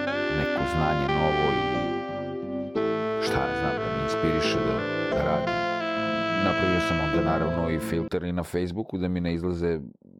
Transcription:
<<
  \new Staff \with { instrumentName = "FM electric piano" } { \time 4/4 \key f \lydian \tempo 4 = 89 <g, c' f' g' d''>4 r4. <c' f' g' d''>4 r8 | <a, a e' g' a'>4. r4 <a e' g' b' c''>4 <a, f a c'' e''>8~ | <a, f a c'' e''>4 r4. <f a e' c''>4 r8 | }
  \new Staff \with { instrumentName = "Tenor saxophone" } { \time 4/4 \key f \lydian d'8. f'8. g'2 r8 | a8. b8. a4. d'8 c'8 | f'8 e'2. r8 | }
  \new Staff \with { instrumentName = "Fretless electric bass" } { \clef bass \time 4/4 \key f \lydian g,,8 r16 g,,16 g,,8 g,,8 g,,8 g,,8 g,,8 g,,8 | a,,8 r16 a,,16 a,,8 a,,8 a,,8 a,,8 a,,8 a,,8~ | a,,8 r16 a,,16 a,,8 a,,8 a,,8 a,,8 a,,8 a,,8 | }
>>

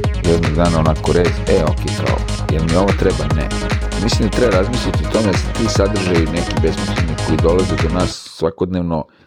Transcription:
<<
  \new Staff \with { instrumentName = "Supersaw synth" } { \time 4/4 \key gis \minor \tempo 4 = 147 r1 | r1 | gis'16 gis16 gis16 gis16 dis'16 gis16 gis16 gis16 dis'16 gis16 gis16 dis'16 gis16 gis16 e'16 gis16 | ais'16 dis'16 dis'16 dis'16 fis'16 dis'16 dis'16 dis'16 dis'16 dis'16 dis'16 dis'16 dis'16 dis'16 fis'16 dis'16 |
gis'16 gis16 gis16 gis16 dis'16 gis16 gis16 gis16 dis'16 gis16 gis16 dis'16 gis16 gis16 e'16 gis16 | }
  \new Staff \with { instrumentName = "Synth drone" } { \time 4/4 \key gis \minor <gis gis'>1~ | <gis gis'>1 | b1~ | b1~ |
b1 | }
  \new Staff \with { instrumentName = "Acid bass" } { \clef bass \time 4/4 \key gis \minor gis16 fis16 gis16 gis16 gis16 r16 gis16 fis16 gis16 gis16 gis16 r16 gis16 fis16 gis16 gis16 | gis16 r16 gis16 fis16 gis16 gis16 gis16 r16 gis16 fis16 fis16 dis'16 dis'16 b16 gis16 gis16 | gis16 r16 gis16 fis16 gis16 gis16 gis16 r16 gis16 fis16 gis16 gis16 gis16 r16 gis16 fis16 | gis16 gis16 gis16 r16 gis16 fis16 gis16 gis16 gis16 r16 gis16 fis16 gis16 gis16 gis16 r16 |
gis16 fis16 gis16 gis16 gis16 r16 gis16 fis16 gis16 gis16 gis16 r16 gis16 fis16 gis16 gis16 | }
  \new Staff \with { instrumentName = "Analog synth bass" } { \clef bass \time 4/4 \key gis \minor r16 gis,,16 gis,,16 gis,,16 r16 gis,,16 gis,,16 gis,,16 r16 gis,,16 gis,,16 gis,,16 r16 gis,16 ais,,16 gis,,16 | r16 gis,16 gis,16 gis,16 r16 gis,,16 gis,,16 gis,,16 r16 gis,16 gis,,16 gis,,16 r16 gis,,16 ais,,16 gis,,16 | r16 gis,,16 gis,,16 gis,,16 r16 gis,,16 gis,,16 gis,,16 r16 gis,,16 gis,,16 gis,,16 r16 gis,16 ais,,16 gis,,16 | r16 gis,16 gis,16 gis,16 r16 gis,,16 gis,,16 gis,,16 r16 gis,16 gis,16 gis,16 r16 gis,,16 ais,,16 gis,,16 |
r16 gis,,16 gis,,16 gis,,16 r16 gis,,16 gis,,16 gis,,16 r16 gis,,16 gis,,16 gis,,16 r16 gis,16 ais,,16 gis,,16 | }
  \new DrumStaff \with { instrumentName = "Drums" } \drummode { \time 4/4 <hh bd>16 hh16 hho16 hh16 <hc hh bd>16 hh16 hho16 hh16 <hh bd>16 hh16 hho16 hh16 <hc hh bd>16 hh16 hho16 hh16 | <hh bd>16 hh16 hho16 hh16 <hc hh bd>16 hh16 hho16 hh16 <hh bd>16 hh16 <hc hho>16 hh16 <hc hh bd>16 hh16 hho16 hh16 | <hh bd>16 hh16 hho16 hh16 <hc hh bd>16 hh16 hho16 hh16 <hh bd>16 hh16 hho16 hh16 <hc hh bd>16 hh16 hho16 hh16 | <hh bd>16 hh16 hho16 hh16 <hc hh bd>16 hh16 hho16 hh16 <hh bd>16 hh16 hho16 hh16 <hc hh bd>16 hh16 hho16 hh16 |
<hh bd>16 hh16 hho16 hh16 <hc hh bd>16 hh16 hho16 hh16 <hh bd>16 hh16 hho16 hh16 <hc hh bd>16 hh16 hho16 hh16 | }
>>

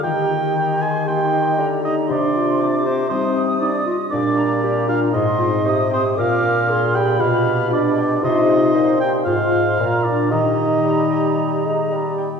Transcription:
<<
  \new Staff \with { instrumentName = "Flute section" } { \time 4/4 \key ees \major \tempo 4 = 117 bes''4 bes''8 c'''8 c'''4 bes''8 bes''8 | c'''4 d'''4 ees'''2 | d'''8 bes''8 bes''4 c'''4 ees'''8 ees'''8 | d'''4 c'''8 ces'''2~ ces'''8 |
c'''8 c'''4. c'''4 bes''4 | bes''2.~ bes''8 r8 | }
  \new Staff \with { instrumentName = "Oboe" } { \time 4/4 \key ees \major g''4. aes''8 g''4. ees''8 | d''4. c''8 c''8 r8 d''8 r8 | d''4. f''8 ees''4. c''8 | f''4. g''8 f''4 d''4 |
ees''4. g''8 f''4. d''8 | ees''2.~ ees''8 r8 | }
  \new Staff \with { instrumentName = "Clarinet" } { \time 4/4 \key ees \major g'4 g'4 ees'4 g'4 | g'8 f'4 r8 ees'4 ees'8 f'8 | g'4 g'8 d'8 ees'8 f'8 g'4 | bes'4 aes'4 g'4 g'4 |
f'4 ees'8 ees'8 f'8 r8 f'4 | g'2.~ g'8 r8 | }
  \new Staff \with { instrumentName = "Harp" } { \time 4/4 \key ees \major <ees bes bes'>8 ees'8 bes'8 g''8 bes8 ees'8 bes'8 g''8 | c8 c'8 g'8 ees''8 g8 c'8 g'8 ees''8 | bes,8 d'8 bes'8 g''8 aes,8 c'8 c''8 g''8 | bes,8 d'8 bes'8 f''8 b,8 d'8 d''8 g''8 |
c8 ees'8 c''8 g''8 aes,8 <f' c''>8 bes,8 <f' bes'>8 | ees8 ees'8 bes'8 g''8 bes8 ees'8 bes'8 g''8 | }
  \new Staff \with { instrumentName = "French horn section" } { \time 4/4 \key ees \major g'4. aes'8 g'4. ees'8 | d'4. c'8 c'4 d'8 r8 | d'4. f'8 ees'4. c'8 | f'4. g'8 f'4 d'4 |
ees'4. g'8 f'4. d'8 | ees'2.~ ees'8 r8 | }
  \new Staff \with { instrumentName = "Bassoon" } { \clef bass \time 4/4 \key ees \major ees2. d4 | c2.~ c8 r8 | bes,2 aes,4 c4 | bes,2 b,2 |
c4 bes,4 aes,4 bes,4 | ees4 g4. aes8 g4 | }
>>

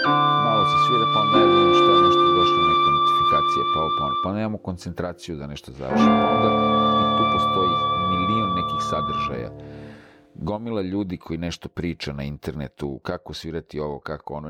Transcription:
<<
  \new Staff \with { instrumentName = "Tin whistle" } { \time 4/4 \key d \minor \tempo 4 = 36 d'''2. r4 | d'''1 | }
  \new Staff \with { instrumentName = "Harp" } { \time 4/4 \key d \minor d4 <c' d' f'>2. | <d, a, a d' c'' f''>1 | }
>>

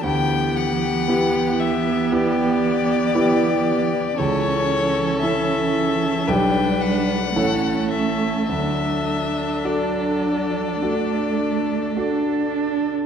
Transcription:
<<
  \new Staff \with { instrumentName = "Violin" } { \time 4/4 \key d \major \tempo 4 = 57 g''8 fis''4 e''8 d''2 | cis''4 e''4 g''8 fis''4 e''8 | e''4 d''2~ d''8 r8 | }
  \new Staff \with { instrumentName = "Violin" } { \time 4/4 \key d \major g'1 | a'2 b'4 a'4~ | a'1 | }
  \new Staff \with { instrumentName = "Grand piano" } { \time 4/4 \key d \major d,4 <b e' g'>4 <b e' g'>4 <b e' g'>4 | cis,4 <cis' e' a'>4 <b,, d' g'>4 <a,, cis' e' a'>4 | d,4 <d' fis' a'>4 <d' fis' a'>4 <d' fis' a'>4 | }
  \new Staff \with { instrumentName = "Viola" } { \time 4/4 \key d \major b1 | cis'2 d'4 cis'4 | d'1 | }
  \new Staff \with { instrumentName = "Cello" } { \clef bass \time 4/4 \key d \major e1 | e2 g4 a4 | fis4 fis4 a4 d'4 | }
>>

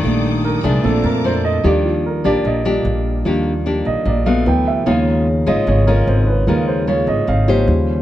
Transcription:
<<
  \new Staff \with { instrumentName = "String section" } { \time 4/4 \key bes \major \tempo 4 = 149 <a' g'' d''' ees'''>2 <a'' bes'' d'''>2 | \key ees \major r1 | r1 | r1 |
r1 | }
  \new Staff \with { instrumentName = "Grand piano" } { \time 4/4 \key bes \major r4 bes'8 aes'8 a'8 bes'8 c''8 ees''8 | \key ees \major d''8 f'8 bes'8 d''8 ees''8 r4. | r4. ees''8 d''8 f''8 g''8 fes''8 | f''4. ees''8 des''8 bes'8 c''8 ces''8 |
bes'8 c''8 des''8 ees''8 f''8 r4. | }
  \new Staff \with { instrumentName = "Grand piano" } { \clef bass \time 4/4 \key bes \major <ees g a d'>8 r4. <a c' d'>2 | \key ees \major <f g d'>2~ <f g d'>8 <f g d'>8 r4 | <f g d'>2. <fes fis b>4 | <ees f bes>4. r2 r8 |
<ees f bes>4. r4 <ees f bes>8 <des f g>8 r8 | }
  \new Staff \with { instrumentName = "Nylon-string guitar" } { \time 4/4 \key bes \major << { <ees a d'>4. <f a d'>4. <f a d'>4 | \key ees \major <bes d' g'>4 r8 <bes d' g'>4 <bes d' g'>4. | <bes d' g'>8 r8 <bes d' g'>4. <a ces' ges'>4. | <aes des' f'>4 r8 <aes des' f'>4 <aes des' f'>4. |
<aes des' f'>4 <aes des' f'>4 r8 <des' g' c''>4. | } \\ { bes,2 bes,2 | ees2 bes,2 | ees2 bes,4 r4 | des2 des2 |
des2 des4 r4 | } >> }
  \new Staff \with { instrumentName = "Upright bass" } { \clef bass \time 4/4 \key bes \major bes,,4. c,8 bes,,8 f,4. | \key ees \major ees,4. bes,,16 r16 bes,,4 bes,,4 | ees,4. bes,,16 r16 bes,,4 d,4 | ees,4. aes,,16 r16 aes,,4 aes,,4 |
ees,4. aes,,16 r16 aes,,4 ees,4 | }
>>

